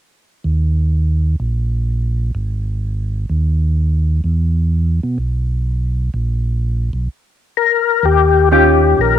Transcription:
0.44 D#2
1.40 A#1
2.35 G#1
3.30 D#2
4.24 E2
5.03 B2
5.18 B1
6.14 A#1
6.93 B1
7.57 A#4
8.03 D#2 G4
8.51 D#3 C#4 F4 G4
8.98 A#1 A#4

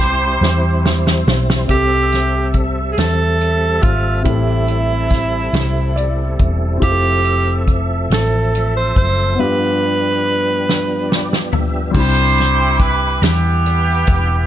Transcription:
Already playing: C2 C3 G3 C4 E4 G4 C5 B5
0.00 snare
0.41 E2, snare
0.86 snare
1.07 snare
1.27 B1, snare
1.50 snare
1.65 C2 G3 C4 A4 E5, closed hi-hat
1.69 C3 G3 A3 C4 G4 A4 E5, kick
2.12 snare, closed hi-hat
2.54 kick, closed hi-hat
2.92 G#4
2.98 E2 A4, snare, closed hi-hat
3.41 closed hi-hat
3.82 G#1 F4, kick, closed hi-hat
4.22 A1 A2 C4 E4, kick, closed hi-hat
4.27 G3 C4 E4 G4 A4
4.68 closed hi-hat
5.10 kick, snare, closed hi-hat
5.53 C2, snare, closed hi-hat
5.96 D5, closed hi-hat
6.39 E1, kick, closed hi-hat
6.78 F3 C4 E4
6.82 F1 F3 A3 C4 F4 G4 A4 E5, kick, closed hi-hat
6.91 A4
7.25 closed hi-hat
7.67 kick, closed hi-hat
8.10 A1 A4, snare, closed hi-hat
8.55 closed hi-hat
8.77 C5
8.96 F#1 C5, kick, closed hi-hat
9.35 F3 G3 B3 D4
9.39 G2 D4 F4 G4 B4
10.69 snare
11.08 D5, snare
11.33 snare
11.52 E5, floor tom
11.91 C2 G3 D4 C5, kick, crash
11.95 C3 E4 G4 B5
12.38 snare, closed hi-hat
12.79 B4, kick, closed hi-hat
13.22 E2 B3 E4 G4, snare, closed hi-hat
13.66 closed hi-hat
14.07 E1, kick, closed hi-hat

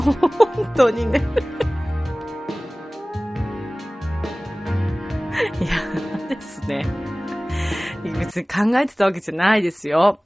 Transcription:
Already playing: D#3 G3 A#3 C#4 F4 D#5 G5
0.32 F4, closed hi-hat
0.53 A#1, closed hi-hat
0.75 A#4, snare, closed hi-hat
0.97 D#2, closed hi-hat
1.18 C#2 D#3 G3 A#3 C#4 D#4, kick, closed hi-hat
1.40 closed hi-hat
1.61 D#2, kick, closed hi-hat
1.84 D#2
2.05 A#4, kick, closed hi-hat
2.27 closed hi-hat
2.48 snare, closed hi-hat
2.70 closed hi-hat
2.92 F#3 G#4 A#4 G#5 A#5, closed hi-hat
3.13 G#2, closed hi-hat
3.35 G#1 D#3 G#3 A#3 C#4 F#4, kick, closed hi-hat
3.79 closed hi-hat
4.01 D#2, closed hi-hat
4.24 snare, closed hi-hat
4.44 G#1, closed hi-hat
4.65 F#2 D#3 G#3 A#3 C#4 F4, closed hi-hat
4.88 kick, closed hi-hat
5.10 G#1 D#4, kick, closed hi-hat
5.32 G#1
5.53 kick, closed hi-hat
5.75 D#4, closed hi-hat
5.97 snare, closed hi-hat
6.19 closed hi-hat
6.40 D#4 C5 F5, closed hi-hat
6.62 G#2, closed hi-hat
6.82 G#1 D#3 G#3 C4 C#4 F4, kick, closed hi-hat
7.06 closed hi-hat
7.28 F4, closed hi-hat
7.49 D#2, closed hi-hat
7.71 snare, closed hi-hat
7.92 G#1, closed hi-hat
8.13 G#1 D#3 G#3 C4 C#4 D#4 F4, kick, closed hi-hat

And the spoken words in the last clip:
ほんとにね。い や、ですね。別に考えてたわけじゃないですよ。